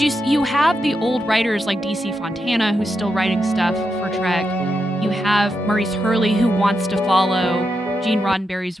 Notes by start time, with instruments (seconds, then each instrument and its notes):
Already playing: grand piano A2, cello A3, violin C#4 A4
0.08 grand piano A3
0.33 grand piano B3
0.58 grand piano A3
0.82 grand piano E3
1.07 grand piano A3
1.32 cello C#4, grand piano E4
1.56 grand piano A3
1.81 grand piano C#5
2.06 grand piano A3
2.31 grand piano E3
2.56 grand piano E4
2.79 grand piano F#2, cello A3, violin F#4 C#5
3.25 grand piano A3
3.68 cello G#3, grand piano F#4 C#5
4.13 cello F#3, grand piano F#4 C#5
4.60 grand piano C#3
5.04 cello G#3, grand piano F#4 C#5
5.50 grand piano F#2, cello F#3, violin B4 D5
5.98 grand piano B3
6.47 grand piano G#4 D5
6.96 cello B3, grand piano G#4 D5
7.42 grand piano F#3
7.86 grand piano G#4 D5
8.25 cello A3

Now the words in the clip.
you you have the old writers like DC Fontana who's still writing stuff for Trek. You have Maurice Hurley who wants to follow Gene Roddenberry's